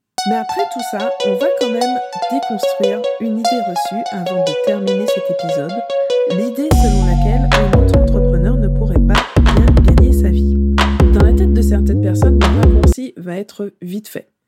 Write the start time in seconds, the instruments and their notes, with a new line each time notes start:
0.18 synth pluck F#5
0.49 synth pluck A5
0.59 synth pluck F5
0.79 synth pluck F#5
1.00 synth pluck C#5
1.20 synth pluck B4
1.41 synth pluck C#5
1.61 synth pluck B4
1.81 synth pluck F#5
2.13 synth pluck A5
2.22 synth pluck F5
2.43 synth pluck F#5
2.63 synth pluck C#5
2.84 synth pluck B4
3.04 synth pluck C#5
3.45 synth pluck F5
3.76 synth pluck G#5
3.85 synth pluck F5
4.06 synth pluck F#5
4.26 synth pluck C#5
4.47 synth pluck B4
4.67 synth pluck C#5
4.87 synth pluck B4
5.08 synth pluck C#5
5.39 synth pluck F5
5.49 synth pluck C#5
5.69 synth pluck F5
5.90 synth pluck C#5
6.10 synth pluck B4
6.30 synth pluck C#5
6.71 808-style bass F#1, synth pluck F#5, kick, crash
7.02 synth pluck A5
7.12 synth pluck F5
7.32 synth pluck F#5
7.53 synth pluck C#5, clap
7.73 808-style bass F#2, synth pluck B4, kick
7.94 808-style bass F#1, synth pluck C#5, kick
8.14 synth pluck B4
8.96 808-style bass F#1
9.16 clap
9.37 808-style bass F#1, kick
9.47 clap
9.57 808-style bass F#1, kick
9.68 808-style bass F#1, kick
9.77 808-style bass F#1, kick
9.88 808-style bass F#1, kick
9.98 808-style bass C#2, kick
10.79 clap
11.00 808-style bass C#2, kick
11.20 808-style bass C#2, kick
11.92 808-style bass G#2
12.22 808-style bass C#2
12.43 clap
12.53 808-style bass G#2
12.63 808-style bass C#2, kick
12.83 808-style bass C#2, kick